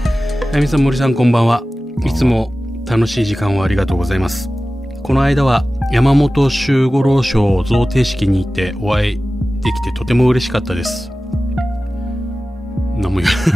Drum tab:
HH |x-----x-----x-x-x-x-----------------------------|------------------------------------------------|------------------------------------------------|------------------------------------------------|
SD |---------r--------------------------------------|------------------------------------------------|------------------------------------------------|------------------------------------------------|
BD |o-----------------------------------------------|------------------------------------------------|------------------------------------------------|------------------------------------------------|

HH |------------------------------------------------|------------------------------------------------|------------------------------------------------|
SD |------------------------------------------------|------------------------------------------------|------------------------------------------------|
BD |------------------------------------------------|------------------------------------------------|------------------------------------------------|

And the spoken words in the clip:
あやみさん、森さん、こんばんは。こんばんはいつも楽しい時間をありがとうございます。この間は山本周五郎賞贈呈式に行ってお会いできてとても嬉しかったです。何も言わ